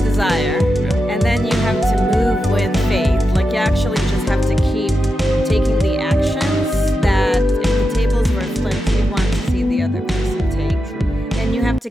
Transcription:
Already playing: D3 F#3 B3 D4 F#4 A4 B4
0.00 G1
0.14 closed hi-hat
0.29 G1 B4, snare, closed hi-hat
0.60 G1, kick, closed hi-hat
0.76 closed hi-hat
0.90 D5, kick, closed hi-hat
1.21 G1, kick, closed hi-hat
1.36 E5, closed hi-hat
1.52 G1, snare, clap, closed hi-hat
1.82 G1 F#5, closed hi-hat
1.98 closed hi-hat
2.13 G1 B3 D4 F#4 B4 F#5, kick, closed hi-hat
2.43 G1 D5, closed hi-hat
2.59 closed hi-hat
2.74 G1 E5, snare, closed hi-hat
3.05 G1, kick, closed hi-hat
3.20 closed hi-hat
3.35 D5, kick, closed hi-hat
3.66 G1, kick, closed hi-hat
3.81 closed hi-hat
3.97 G1, snare, clap, closed hi-hat
4.27 G1 D#3 C4 D#4 G4 C5, closed hi-hat
4.43 closed hi-hat
4.58 kick, closed hi-hat
4.89 G1, closed hi-hat
5.04 closed hi-hat
5.19 G1 C5, snare, closed hi-hat
5.50 G1, kick, closed hi-hat
5.65 closed hi-hat
5.80 D5, kick, closed hi-hat
6.11 G1, kick, closed hi-hat
6.27 D#5, closed hi-hat
6.42 G1, snare, clap, closed hi-hat
6.72 G1, closed hi-hat
6.88 closed hi-hat
7.03 G1 D3 A3 B3 D4 G4 A4 B4, kick, closed hi-hat
7.34 G1, closed hi-hat
7.49 closed hi-hat
7.64 G1, snare, closed hi-hat
7.95 G1, closed hi-hat
8.10 closed hi-hat
8.25 kick, snare, closed hi-hat
8.41 snare
8.56 G1, closed hi-hat
8.71 snare, closed hi-hat
8.86 G1, snare, closed hi-hat
9.17 G1, snare, closed hi-hat
9.32 snare, closed hi-hat
9.47 G1 D3 G3 A3 B3 B4, kick
9.78 G1
9.93 F#4
10.09 G1, snare
10.39 G1 E4, kick
10.70 kick
11.01 G1 D4, kick
11.31 G1 C4, snare
11.62 A1 C3 E3 E4

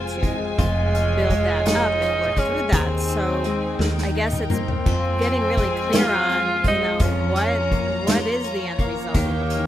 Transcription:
Already playing: F1 F2 G#3 C4 F4 C5 G#5
0.23 G#3, kick, closed hi-hat
0.58 F1 F3 F4 C#5, kick, closed hi-hat
0.95 C#4, closed hi-hat
1.30 G#3, kick, closed hi-hat
1.66 D#4 F4, snare, closed hi-hat
2.02 C#4, closed hi-hat
2.37 G#3 C#4, kick, closed hi-hat
2.72 D#2 D#3 C4 D#4 G#4 C5, kick, closed hi-hat
3.08 C4, closed hi-hat
3.44 G#3, closed hi-hat
3.79 D#2 D#3 A#4 G5, snare
3.98 snare
4.16 D#4
4.32 mid tom
4.50 A#3 C4, mid tom
4.68 floor tom
4.86 F2 F4 C5 G#5, kick, splash
5.21 C4, closed hi-hat
5.57 G#3, kick, closed hi-hat
5.93 F4, snare, closed hi-hat
6.29 C4, closed hi-hat
6.64 G#3 D#4, kick, closed hi-hat
7.00 F2 F3 C#4 F4 C#5 A#5, kick, closed hi-hat
7.36 C#4, closed hi-hat
7.72 A#3, kick, closed hi-hat
8.07 F4, snare, closed hi-hat
8.44 C#4, closed hi-hat
8.79 A#3, kick, closed hi-hat
9.14 D#2 D#3 D#4 G4 G5, kick, closed hi-hat
9.50 C#4, closed hi-hat

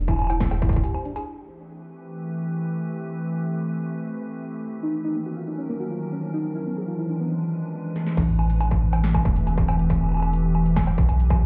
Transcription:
Already playing: E1
0.08 E4, kick, high bongo
0.11 high bongo
0.14 high bongo
0.16 closed hi-hat, high bongo
0.19 high bongo
0.22 high bongo
0.24 high bongo
0.27 E4, closed hi-hat, cowbell, high bongo
0.30 high bongo
0.40 C4, kick, snare, closed hi-hat
0.51 G#4, cowbell
0.62 E4, kick, closed hi-hat
0.69 E4, kick, closed hi-hat
0.76 kick
0.84 G4, closed hi-hat, high bongo
0.94 C5, high bongo
1.05 D4, closed hi-hat
1.16 G#4, closed hi-hat, high bongo
1.27 E3
1.38 A3 C4 G4
1.50 B4
4.72 D#3
4.80 C#4 D#4
4.89 F#3
5.04 D#4
5.15 F3 A#3
5.26 F#4
5.37 F4
5.46 D#4 A#4
5.58 C#4
5.69 A#3
5.80 F#4
5.91 F4
6.12 C#4
6.34 D#4
6.45 E3
6.55 E4
6.63 G#3 B3
6.77 D4 G#4
6.85 F4 B4
6.99 E4
7.09 D4
7.20 B3
7.96 snare
8.07 snare
8.17 A1 A3, kick, closed hi-hat, crash
8.39 high bongo
8.50 C4, closed hi-hat
8.61 closed hi-hat, high bongo
8.71 G4, kick
8.93 closed hi-hat, cowbell, high bongo
9.04 snare, closed hi-hat
9.14 kick, high bongo
9.25 E1, kick, closed hi-hat
9.36 closed hi-hat
9.47 closed hi-hat, high bongo
9.58 kick
9.68 cowbell, high bongo
9.79 closed hi-hat
9.90 kick, closed hi-hat
10.01 high bongo
10.04 high bongo
10.06 high bongo
10.09 high bongo
10.12 high bongo
10.14 high bongo
10.17 high bongo
10.20 closed hi-hat, high bongo
10.22 high bongo
10.33 closed hi-hat
10.55 high bongo
10.66 closed hi-hat
10.76 kick, snare, closed hi-hat, high bongo
10.87 cowbell
10.98 B1, kick, closed hi-hat
11.09 closed hi-hat, high bongo
11.20 closed hi-hat
11.30 kick, high bongo

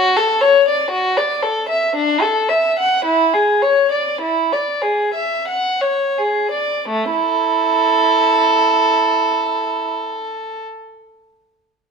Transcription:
Already playing: F#4
0.17 A4
0.41 C#5
0.68 D5
0.90 F#4
1.17 D5
1.43 A4
1.69 E5
1.95 D4
2.22 A4
2.49 E5
2.79 F#5
3.05 E4
3.33 G#4
3.62 C#5
3.91 D5
4.21 E4
4.52 D5
4.82 G#4
5.14 E5
5.48 F#5
5.81 C#5
6.18 G#4
6.51 D5
6.88 A3
7.11 E4 A4

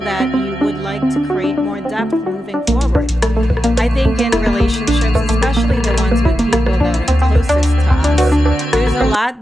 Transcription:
Already playing: D2 D3 C4 F#4 E5
0.20 C4
0.34 C4
0.61 D4
1.02 C4
1.16 D4
1.30 F#4
1.44 D4
1.57 D4
1.85 C4
1.99 A3
2.12 E4
2.26 F#4
2.54 D4
2.67 A#1 D3 A3 A#3, closed hi-hat
2.81 closed hi-hat
2.95 D4, kick, high bongo
3.09 A#1, closed hi-hat
3.22 A3, cross-stick, closed hi-hat
3.36 A3
3.50 kick, high bongo
3.57 cross-stick
3.64 A#3, closed hi-hat
3.77 closed hi-hat, high bongo
4.05 A3, kick
4.19 A#3, closed hi-hat
4.32 F1 E4, cross-stick, closed hi-hat
4.46 A#3, cross-stick
4.60 F1 A#3, kick, high bongo
4.74 closed hi-hat
4.87 A#1 D4, closed hi-hat
5.01 closed hi-hat
5.15 A3, kick, high bongo
5.29 A#1 A3, closed hi-hat
5.42 cross-stick, closed hi-hat
5.57 A#3
5.70 kick, cross-stick, high bongo
5.73 cross-stick
5.77 cross-stick
5.80 cross-stick
5.84 cross-stick, closed hi-hat
5.87 cross-stick
5.91 cross-stick
5.94 A3, cross-stick, closed hi-hat
6.11 A#3, high bongo
6.25 F1 E4, kick
6.39 A#3, closed hi-hat
6.53 A#1 A#3, cross-stick, closed hi-hat
6.66 cross-stick, high bongo
6.80 D4, kick
6.94 closed hi-hat
7.08 D2 A3 C4 F#4, closed hi-hat
7.22 C4
7.35 kick, high bongo
7.49 D2 D4, closed hi-hat
7.63 closed hi-hat
7.90 C4, kick
8.04 D4, closed hi-hat
8.18 F#4, closed hi-hat, high bongo
8.20 high bongo
8.22 high bongo
8.25 high bongo
8.27 high bongo
8.29 D4, high bongo
8.45 D4, high bongo
8.59 closed hi-hat
8.73 A1 F#4, cross-stick, closed hi-hat
8.87 cross-stick
9.00 A1 C4, high bongo

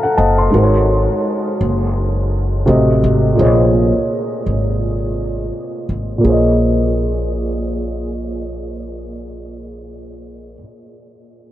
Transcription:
Already playing: F3 C4 F#4 A4 F5 A5 A#5
0.03 A4 F#5
0.17 F#1 C5 D#5 A5
0.38 D#5 C6
0.50 G#1 G#3 D#4 F#4
0.55 A#4 C5
0.63 C#5
1.61 F#1
2.66 A1 C3 A3 F#4 C5 D#5
3.04 G#1
3.35 A#1 A#2 A#3 G#4
3.39 C5 C#5 D#5
4.46 G#1
5.89 G#1
6.18 A#2 A#3
6.23 A#1 G#4 C5
6.29 C#5 D#5

